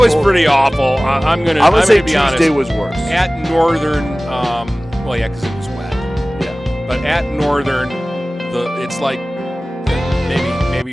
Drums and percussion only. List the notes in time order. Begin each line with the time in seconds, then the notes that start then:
0.23 kick, closed hi-hat
0.47 snare, closed hi-hat
0.73 kick, closed hi-hat
0.97 kick, closed hi-hat
1.22 kick, closed hi-hat
1.46 snare, closed hi-hat
1.70 kick, open hi-hat
1.95 kick, closed hi-hat
2.20 kick, closed hi-hat
2.44 snare, closed hi-hat
2.69 kick, closed hi-hat
2.95 kick, closed hi-hat
3.19 kick, closed hi-hat
3.44 snare, closed hi-hat
3.68 open hi-hat
3.94 kick, closed hi-hat
4.19 closed hi-hat
4.43 snare, closed hi-hat
4.68 kick, closed hi-hat
4.93 kick, closed hi-hat
5.17 kick, closed hi-hat
5.43 snare, closed hi-hat
5.67 open hi-hat
5.92 kick, closed hi-hat
6.17 kick, closed hi-hat
6.41 snare, closed hi-hat
6.66 kick, closed hi-hat
6.91 kick, snare, closed hi-hat
7.15 kick, closed hi-hat
7.40 snare, closed hi-hat
7.65 open hi-hat
9.87 kick, crash
10.12 kick, hi-hat pedal, open hi-hat
10.36 snare, hi-hat pedal, open hi-hat
10.60 kick, hi-hat pedal, open hi-hat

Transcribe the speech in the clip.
was pretty awful. I, am gonna. I'm gonna say gonna be Tuesday honest. was worse. At Northern, um, well, yeah, because it was wet. And, yeah, but at Northern, the it's like maybe maybe